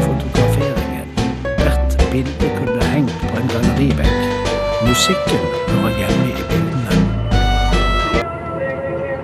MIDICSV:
0, 0, Header, 1, 7, 480
1, 0, Start_track
1, 0, Key_signature, 1, "major"
1, 0, Tempo, 409556
1, 895, Time_signature, 4, 2, 24, 8
1, 9630, End_track
2, 0, Start_track
2, 0, Title_t, "Fiddle"
2, 0, Program_c, 0, 110
2, 4727, Note_on_c, 0, 71, 85
2, 5210, Note_on_c, 0, 74, 94
2, 5228, Note_off_c, 0, 71, 0
2, 5695, Note_on_c, 0, 76, 105
2, 5712, Note_off_c, 0, 74, 0
2, 6003, Note_on_c, 0, 74, 92
2, 6020, Note_off_c, 0, 76, 0
2, 6172, Note_off_c, 0, 74, 0
2, 6180, Note_on_c, 0, 71, 89
2, 6662, Note_on_c, 0, 72, 86
2, 6680, Note_off_c, 0, 71, 0
2, 7618, Note_off_c, 0, 72, 0
2, 8576, Note_on_c, 0, 78, 95
2, 9062, Note_on_c, 0, 76, 97
2, 9080, Note_off_c, 0, 78, 0
2, 9533, Note_on_c, 0, 74, 90
2, 9551, Note_off_c, 0, 76, 0
2, 9630, Note_off_c, 0, 74, 0
2, 9630, End_track
3, 0, Start_track
3, 0, Title_t, "Hollow-body jazz guitar"
3, 0, Program_c, 1, 26
3, 0, Note_on_c, 1, 73, 98
3, 239, Note_off_c, 1, 73, 0
3, 239, Note_on_c, 1, 74, 115
3, 407, Note_off_c, 1, 74, 0
3, 443, Note_on_c, 1, 71, 90
3, 705, Note_off_c, 1, 71, 0
3, 710, Note_on_c, 1, 73, 114
3, 917, Note_off_c, 1, 73, 0
3, 917, Note_on_c, 1, 72, 104
3, 1096, Note_off_c, 1, 72, 0
3, 1698, Note_on_c, 1, 73, 95
3, 1855, Note_off_c, 1, 73, 0
3, 1877, Note_on_c, 1, 74, 107
3, 2312, Note_off_c, 1, 74, 0
3, 2366, Note_on_c, 1, 72, 98
3, 2796, Note_off_c, 1, 72, 0
3, 2841, Note_on_c, 1, 70, 83
3, 3124, Note_off_c, 1, 70, 0
3, 3128, Note_on_c, 1, 71, 93
3, 3572, Note_off_c, 1, 71, 0
3, 9630, End_track
4, 0, Start_track
4, 0, Title_t, "Steel-string acoustic guitar"
4, 0, Program_c, 2, 25
4, 0, Note_on_c, 2, 49, 57
4, 0, Note_on_c, 2, 52, 58
4, 0, Note_on_c, 2, 57, 64
4, 0, Note_on_c, 2, 61, 67
4, 0, Note_on_c, 2, 67, 63
4, 189, Note_off_c, 2, 49, 0
4, 192, Note_off_c, 2, 52, 0
4, 194, Note_off_c, 2, 57, 0
4, 196, Note_off_c, 2, 61, 0
4, 197, Note_off_c, 2, 67, 0
4, 406, Note_on_c, 2, 49, 72
4, 411, Note_on_c, 2, 52, 74
4, 416, Note_on_c, 2, 61, 77
4, 417, Note_on_c, 2, 57, 78
4, 422, Note_on_c, 2, 67, 78
4, 547, Note_off_c, 2, 49, 0
4, 549, Note_off_c, 2, 52, 0
4, 552, Note_off_c, 2, 57, 0
4, 552, Note_off_c, 2, 61, 0
4, 555, Note_off_c, 2, 67, 0
4, 881, Note_on_c, 2, 50, 58
4, 892, Note_on_c, 2, 60, 62
4, 893, Note_on_c, 2, 57, 64
4, 896, Note_on_c, 2, 66, 68
4, 900, Note_on_c, 2, 69, 66
4, 1145, Note_off_c, 2, 50, 0
4, 1150, Note_off_c, 2, 60, 0
4, 1151, Note_off_c, 2, 57, 0
4, 1152, Note_off_c, 2, 66, 0
4, 1154, Note_off_c, 2, 69, 0
4, 1369, Note_on_c, 2, 50, 74
4, 1371, Note_on_c, 2, 57, 76
4, 1377, Note_on_c, 2, 60, 70
4, 1381, Note_on_c, 2, 66, 72
4, 1381, Note_on_c, 2, 69, 76
4, 1507, Note_off_c, 2, 50, 0
4, 1509, Note_off_c, 2, 57, 0
4, 1511, Note_off_c, 2, 60, 0
4, 1513, Note_off_c, 2, 66, 0
4, 1514, Note_off_c, 2, 69, 0
4, 1849, Note_on_c, 2, 50, 64
4, 1849, Note_on_c, 2, 57, 58
4, 1857, Note_on_c, 2, 60, 67
4, 1857, Note_on_c, 2, 66, 68
4, 1865, Note_on_c, 2, 69, 61
4, 2108, Note_off_c, 2, 50, 0
4, 2108, Note_off_c, 2, 57, 0
4, 2112, Note_off_c, 2, 60, 0
4, 2112, Note_off_c, 2, 66, 0
4, 2116, Note_off_c, 2, 69, 0
4, 2325, Note_on_c, 2, 50, 71
4, 2332, Note_on_c, 2, 57, 69
4, 2337, Note_on_c, 2, 60, 75
4, 2339, Note_on_c, 2, 66, 84
4, 2344, Note_on_c, 2, 69, 78
4, 2465, Note_off_c, 2, 50, 0
4, 2468, Note_off_c, 2, 57, 0
4, 2471, Note_off_c, 2, 60, 0
4, 2472, Note_off_c, 2, 66, 0
4, 2475, Note_off_c, 2, 69, 0
4, 2808, Note_on_c, 2, 50, 59
4, 2811, Note_on_c, 2, 54, 63
4, 2819, Note_on_c, 2, 59, 63
4, 2820, Note_on_c, 2, 62, 62
4, 2821, Note_on_c, 2, 67, 71
4, 3067, Note_off_c, 2, 50, 0
4, 3069, Note_off_c, 2, 54, 0
4, 3073, Note_off_c, 2, 59, 0
4, 3073, Note_off_c, 2, 62, 0
4, 3074, Note_off_c, 2, 67, 0
4, 3283, Note_on_c, 2, 50, 76
4, 3289, Note_on_c, 2, 54, 68
4, 3293, Note_on_c, 2, 59, 85
4, 3298, Note_on_c, 2, 62, 82
4, 3300, Note_on_c, 2, 67, 79
4, 3424, Note_off_c, 2, 50, 0
4, 3426, Note_off_c, 2, 54, 0
4, 3428, Note_off_c, 2, 59, 0
4, 3431, Note_off_c, 2, 62, 0
4, 3432, Note_off_c, 2, 67, 0
4, 3772, Note_on_c, 2, 50, 62
4, 3778, Note_on_c, 2, 54, 60
4, 3779, Note_on_c, 2, 59, 61
4, 3786, Note_on_c, 2, 62, 68
4, 3788, Note_on_c, 2, 67, 69
4, 4029, Note_off_c, 2, 50, 0
4, 4032, Note_off_c, 2, 54, 0
4, 4032, Note_off_c, 2, 59, 0
4, 4036, Note_off_c, 2, 62, 0
4, 4037, Note_off_c, 2, 67, 0
4, 4249, Note_on_c, 2, 50, 73
4, 4256, Note_on_c, 2, 54, 75
4, 4263, Note_on_c, 2, 59, 80
4, 4264, Note_on_c, 2, 62, 74
4, 4267, Note_on_c, 2, 67, 74
4, 4386, Note_off_c, 2, 50, 0
4, 4390, Note_off_c, 2, 54, 0
4, 4393, Note_off_c, 2, 59, 0
4, 4394, Note_off_c, 2, 62, 0
4, 4395, Note_off_c, 2, 67, 0
4, 4729, Note_on_c, 2, 50, 56
4, 4736, Note_on_c, 2, 54, 56
4, 4740, Note_on_c, 2, 59, 62
4, 4744, Note_on_c, 2, 67, 60
4, 4746, Note_on_c, 2, 62, 55
4, 4987, Note_off_c, 2, 50, 0
4, 4991, Note_off_c, 2, 54, 0
4, 4993, Note_off_c, 2, 59, 0
4, 4995, Note_off_c, 2, 67, 0
4, 4996, Note_off_c, 2, 62, 0
4, 5200, Note_on_c, 2, 50, 58
4, 5210, Note_on_c, 2, 54, 69
4, 5213, Note_on_c, 2, 59, 67
4, 5216, Note_on_c, 2, 62, 75
4, 5223, Note_on_c, 2, 67, 67
4, 5342, Note_off_c, 2, 50, 0
4, 5347, Note_off_c, 2, 54, 0
4, 5348, Note_off_c, 2, 59, 0
4, 5350, Note_off_c, 2, 62, 0
4, 5353, Note_off_c, 2, 67, 0
4, 5686, Note_on_c, 2, 50, 57
4, 5691, Note_on_c, 2, 54, 57
4, 5695, Note_on_c, 2, 59, 56
4, 5703, Note_on_c, 2, 62, 62
4, 5707, Note_on_c, 2, 67, 57
4, 5946, Note_off_c, 2, 50, 0
4, 5949, Note_off_c, 2, 54, 0
4, 5951, Note_off_c, 2, 59, 0
4, 5954, Note_off_c, 2, 62, 0
4, 5956, Note_off_c, 2, 67, 0
4, 6164, Note_on_c, 2, 50, 64
4, 6172, Note_on_c, 2, 54, 70
4, 6173, Note_on_c, 2, 59, 68
4, 6183, Note_on_c, 2, 62, 73
4, 6185, Note_on_c, 2, 67, 77
4, 6304, Note_off_c, 2, 50, 0
4, 6308, Note_off_c, 2, 54, 0
4, 6309, Note_off_c, 2, 59, 0
4, 6313, Note_off_c, 2, 62, 0
4, 6315, Note_off_c, 2, 67, 0
4, 6643, Note_on_c, 2, 48, 54
4, 6650, Note_on_c, 2, 52, 55
4, 6650, Note_on_c, 2, 55, 56
4, 6655, Note_on_c, 2, 60, 66
4, 6658, Note_on_c, 2, 64, 63
4, 6660, Note_on_c, 2, 69, 61
4, 6905, Note_off_c, 2, 48, 0
4, 6908, Note_off_c, 2, 52, 0
4, 6909, Note_off_c, 2, 55, 0
4, 6911, Note_off_c, 2, 60, 0
4, 6912, Note_off_c, 2, 64, 0
4, 6913, Note_off_c, 2, 69, 0
4, 7126, Note_on_c, 2, 48, 65
4, 7131, Note_on_c, 2, 52, 69
4, 7131, Note_on_c, 2, 55, 72
4, 7137, Note_on_c, 2, 64, 80
4, 7138, Note_on_c, 2, 60, 70
4, 7141, Note_on_c, 2, 69, 71
4, 7265, Note_off_c, 2, 48, 0
4, 7268, Note_off_c, 2, 52, 0
4, 7268, Note_off_c, 2, 55, 0
4, 7271, Note_off_c, 2, 60, 0
4, 7271, Note_off_c, 2, 64, 0
4, 7273, Note_off_c, 2, 69, 0
4, 7604, Note_on_c, 2, 48, 56
4, 7609, Note_on_c, 2, 52, 61
4, 7612, Note_on_c, 2, 55, 60
4, 7615, Note_on_c, 2, 60, 57
4, 7620, Note_on_c, 2, 64, 61
4, 7621, Note_on_c, 2, 69, 59
4, 7866, Note_off_c, 2, 48, 0
4, 7868, Note_off_c, 2, 52, 0
4, 7870, Note_off_c, 2, 55, 0
4, 7871, Note_off_c, 2, 60, 0
4, 7874, Note_off_c, 2, 64, 0
4, 7874, Note_off_c, 2, 69, 0
4, 8089, Note_on_c, 2, 48, 65
4, 8094, Note_on_c, 2, 52, 68
4, 8097, Note_on_c, 2, 55, 70
4, 8100, Note_on_c, 2, 60, 75
4, 8102, Note_on_c, 2, 64, 70
4, 8105, Note_on_c, 2, 69, 80
4, 8227, Note_off_c, 2, 48, 0
4, 8230, Note_off_c, 2, 52, 0
4, 8231, Note_off_c, 2, 55, 0
4, 8233, Note_off_c, 2, 60, 0
4, 8234, Note_off_c, 2, 64, 0
4, 8235, Note_off_c, 2, 69, 0
4, 8561, Note_on_c, 2, 50, 50
4, 8566, Note_on_c, 2, 54, 55
4, 8574, Note_on_c, 2, 59, 60
4, 8577, Note_on_c, 2, 62, 62
4, 8579, Note_on_c, 2, 67, 59
4, 8825, Note_off_c, 2, 50, 0
4, 8827, Note_off_c, 2, 54, 0
4, 8831, Note_off_c, 2, 59, 0
4, 8833, Note_off_c, 2, 62, 0
4, 8834, Note_off_c, 2, 67, 0
4, 9036, Note_on_c, 2, 50, 68
4, 9042, Note_on_c, 2, 54, 76
4, 9043, Note_on_c, 2, 59, 78
4, 9047, Note_on_c, 2, 62, 74
4, 9049, Note_on_c, 2, 67, 78
4, 9181, Note_off_c, 2, 50, 0
4, 9184, Note_off_c, 2, 54, 0
4, 9185, Note_off_c, 2, 59, 0
4, 9186, Note_off_c, 2, 62, 0
4, 9188, Note_off_c, 2, 67, 0
4, 9524, Note_on_c, 2, 50, 58
4, 9529, Note_on_c, 2, 54, 55
4, 9534, Note_on_c, 2, 59, 54
4, 9539, Note_on_c, 2, 62, 65
4, 9543, Note_on_c, 2, 67, 62
4, 9630, Note_off_c, 2, 50, 0
4, 9630, Note_off_c, 2, 54, 0
4, 9630, Note_off_c, 2, 59, 0
4, 9630, Note_off_c, 2, 62, 0
4, 9630, Note_off_c, 2, 67, 0
4, 9630, End_track
5, 0, Start_track
5, 0, Title_t, "Upright bass"
5, 0, Program_c, 3, 32
5, 0, Note_on_c, 3, 37, 89
5, 399, Note_off_c, 3, 37, 0
5, 408, Note_on_c, 3, 33, 101
5, 701, Note_off_c, 3, 33, 0
5, 893, Note_on_c, 3, 38, 80
5, 1359, Note_off_c, 3, 38, 0
5, 1373, Note_on_c, 3, 35, 90
5, 1839, Note_off_c, 3, 35, 0
5, 1852, Note_on_c, 3, 36, 94
5, 2318, Note_off_c, 3, 36, 0
5, 2329, Note_on_c, 3, 38, 105
5, 2796, Note_off_c, 3, 38, 0
5, 2811, Note_on_c, 3, 43, 90
5, 3100, Note_off_c, 3, 43, 0
5, 3288, Note_on_c, 3, 40, 93
5, 3755, Note_off_c, 3, 40, 0
5, 3774, Note_on_c, 3, 42, 90
5, 4238, Note_off_c, 3, 42, 0
5, 4255, Note_on_c, 3, 38, 102
5, 4719, Note_off_c, 3, 38, 0
5, 4735, Note_on_c, 3, 31, 81
5, 5501, Note_off_c, 3, 31, 0
5, 5695, Note_on_c, 3, 38, 77
5, 6462, Note_off_c, 3, 38, 0
5, 6651, Note_on_c, 3, 36, 84
5, 7036, Note_off_c, 3, 36, 0
5, 7130, Note_on_c, 3, 36, 78
5, 7539, Note_off_c, 3, 36, 0
5, 7609, Note_on_c, 3, 35, 84
5, 8019, Note_off_c, 3, 35, 0
5, 8090, Note_on_c, 3, 33, 85
5, 8500, Note_off_c, 3, 33, 0
5, 8569, Note_on_c, 3, 31, 84
5, 9339, Note_off_c, 3, 31, 0
5, 9530, Note_on_c, 3, 38, 83
5, 9630, Note_off_c, 3, 38, 0
5, 9630, End_track
6, 0, Start_track
6, 0, Title_t, "Muted upright bass strokes"
6, 719, Note_on_c, 9, 29, 38
6, 836, Note_off_c, 9, 29, 0
6, 3120, Note_on_c, 9, 29, 44
6, 3237, Note_off_c, 9, 29, 0
6, 9630, End_track
7, 0, Start_track
7, 0, Title_t, "Drums"
7, 408, Note_on_c, 9, 38, 74
7, 408, Note_on_c, 9, 44, 62
7, 411, Note_on_c, 9, 36, 22
7, 526, Note_off_c, 9, 38, 0
7, 526, Note_off_c, 9, 44, 0
7, 528, Note_off_c, 9, 36, 0
7, 723, Note_on_c, 9, 38, 44
7, 841, Note_off_c, 9, 38, 0
7, 892, Note_on_c, 9, 36, 26
7, 894, Note_on_c, 9, 25, 51
7, 894, Note_on_c, 9, 38, 47
7, 1009, Note_off_c, 9, 36, 0
7, 1011, Note_off_c, 9, 38, 0
7, 1372, Note_on_c, 9, 36, 26
7, 1375, Note_on_c, 9, 38, 69
7, 1375, Note_on_c, 9, 44, 62
7, 1489, Note_off_c, 9, 36, 0
7, 1492, Note_off_c, 9, 38, 0
7, 1492, Note_off_c, 9, 44, 0
7, 1851, Note_off_c, 9, 25, 0
7, 1851, Note_on_c, 9, 25, 53
7, 1851, Note_on_c, 9, 36, 27
7, 1851, Note_on_c, 9, 38, 50
7, 1968, Note_off_c, 9, 36, 0
7, 1969, Note_off_c, 9, 38, 0
7, 2330, Note_on_c, 9, 36, 28
7, 2331, Note_on_c, 9, 38, 74
7, 2331, Note_on_c, 9, 44, 65
7, 2448, Note_off_c, 9, 36, 0
7, 2448, Note_off_c, 9, 38, 0
7, 2448, Note_off_c, 9, 44, 0
7, 2639, Note_on_c, 9, 38, 43
7, 2756, Note_off_c, 9, 38, 0
7, 2808, Note_off_c, 9, 25, 0
7, 2808, Note_on_c, 9, 25, 52
7, 2808, Note_on_c, 9, 38, 45
7, 2810, Note_on_c, 9, 36, 26
7, 2925, Note_off_c, 9, 38, 0
7, 2927, Note_off_c, 9, 36, 0
7, 3291, Note_on_c, 9, 36, 28
7, 3291, Note_on_c, 9, 38, 71
7, 3291, Note_on_c, 9, 44, 62
7, 3408, Note_off_c, 9, 36, 0
7, 3408, Note_off_c, 9, 38, 0
7, 3408, Note_off_c, 9, 44, 0
7, 3602, Note_on_c, 9, 38, 42
7, 3719, Note_off_c, 9, 38, 0
7, 3769, Note_on_c, 9, 48, 55
7, 3886, Note_off_c, 9, 48, 0
7, 3928, Note_on_c, 9, 48, 60
7, 4046, Note_off_c, 9, 48, 0
7, 4091, Note_on_c, 9, 38, 80
7, 4208, Note_off_c, 9, 38, 0
7, 4249, Note_on_c, 9, 44, 68
7, 4249, Note_on_c, 9, 48, 70
7, 4366, Note_off_c, 9, 44, 0
7, 4366, Note_off_c, 9, 48, 0
7, 4409, Note_on_c, 9, 47, 71
7, 4526, Note_off_c, 9, 47, 0
7, 4571, Note_on_c, 9, 47, 93
7, 4688, Note_off_c, 9, 47, 0
7, 4733, Note_on_c, 9, 36, 69
7, 4734, Note_off_c, 9, 25, 0
7, 4734, Note_on_c, 9, 25, 51
7, 4734, Note_on_c, 9, 38, 41
7, 4734, Note_on_c, 9, 49, 69
7, 4850, Note_off_c, 9, 36, 0
7, 4851, Note_off_c, 9, 38, 0
7, 4851, Note_off_c, 9, 49, 0
7, 5044, Note_on_c, 9, 38, 45
7, 5161, Note_off_c, 9, 38, 0
7, 5213, Note_on_c, 9, 36, 25
7, 5215, Note_on_c, 9, 38, 63
7, 5215, Note_on_c, 9, 44, 60
7, 5330, Note_off_c, 9, 36, 0
7, 5332, Note_off_c, 9, 38, 0
7, 5332, Note_off_c, 9, 44, 0
7, 5528, Note_on_c, 9, 38, 40
7, 5645, Note_off_c, 9, 38, 0
7, 5694, Note_on_c, 9, 36, 25
7, 5700, Note_off_c, 9, 25, 0
7, 5700, Note_on_c, 9, 25, 54
7, 5700, Note_on_c, 9, 38, 45
7, 5811, Note_off_c, 9, 36, 0
7, 5817, Note_off_c, 9, 38, 0
7, 6173, Note_on_c, 9, 36, 21
7, 6175, Note_on_c, 9, 38, 60
7, 6175, Note_on_c, 9, 44, 58
7, 6290, Note_off_c, 9, 36, 0
7, 6292, Note_off_c, 9, 38, 0
7, 6292, Note_off_c, 9, 44, 0
7, 6487, Note_on_c, 9, 38, 36
7, 6604, Note_off_c, 9, 38, 0
7, 6652, Note_on_c, 9, 36, 19
7, 6656, Note_off_c, 9, 25, 0
7, 6656, Note_on_c, 9, 25, 52
7, 6656, Note_on_c, 9, 38, 42
7, 6769, Note_off_c, 9, 36, 0
7, 6773, Note_off_c, 9, 38, 0
7, 7131, Note_on_c, 9, 36, 23
7, 7133, Note_on_c, 9, 38, 62
7, 7133, Note_on_c, 9, 44, 58
7, 7248, Note_off_c, 9, 36, 0
7, 7250, Note_off_c, 9, 38, 0
7, 7250, Note_off_c, 9, 44, 0
7, 7446, Note_on_c, 9, 38, 39
7, 7563, Note_off_c, 9, 38, 0
7, 7610, Note_on_c, 9, 36, 23
7, 7612, Note_off_c, 9, 25, 0
7, 7612, Note_on_c, 9, 25, 55
7, 7612, Note_on_c, 9, 38, 47
7, 7727, Note_off_c, 9, 36, 0
7, 7729, Note_off_c, 9, 38, 0
7, 8090, Note_on_c, 9, 36, 25
7, 8092, Note_on_c, 9, 38, 65
7, 8092, Note_on_c, 9, 44, 51
7, 8207, Note_off_c, 9, 36, 0
7, 8209, Note_off_c, 9, 38, 0
7, 8209, Note_off_c, 9, 44, 0
7, 8569, Note_off_c, 9, 25, 0
7, 8569, Note_on_c, 9, 25, 50
7, 8569, Note_on_c, 9, 36, 21
7, 8569, Note_on_c, 9, 38, 43
7, 8686, Note_off_c, 9, 38, 0
7, 8687, Note_off_c, 9, 36, 0
7, 9050, Note_on_c, 9, 36, 25
7, 9052, Note_on_c, 9, 38, 60
7, 9052, Note_on_c, 9, 44, 58
7, 9167, Note_off_c, 9, 36, 0
7, 9169, Note_off_c, 9, 38, 0
7, 9169, Note_off_c, 9, 44, 0
7, 9364, Note_on_c, 9, 38, 39
7, 9481, Note_off_c, 9, 38, 0
7, 9531, Note_on_c, 9, 36, 20
7, 9534, Note_off_c, 9, 25, 0
7, 9534, Note_on_c, 9, 25, 48
7, 9534, Note_on_c, 9, 38, 46
7, 9630, Note_off_c, 9, 25, 0
7, 9630, Note_off_c, 9, 36, 0
7, 9630, Note_off_c, 9, 38, 0
7, 9630, End_track
0, 0, End_of_file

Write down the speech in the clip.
fotograferingen. Hvert bilde kunne hengt på en gallerivegg. Musikken hører hjemme i bildene.